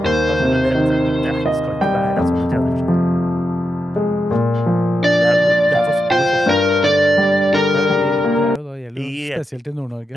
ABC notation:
X:1
M:6/8
L:1/8
Q:3/8=56
K:Gphr
V:1 name="Electric slide guitar"
c4 z2 | z6 | z2 d3 c | B d2 B3 |]
V:2 name="Grand piano"
z4 e g | z6 | z4 f g | z6 |]
V:3 name="Grand piano" clef=bass
E,, C, E,3 G, | F,, C, F,3 A, | B,, F, D3 F | G,, D, G, D, G, B, |]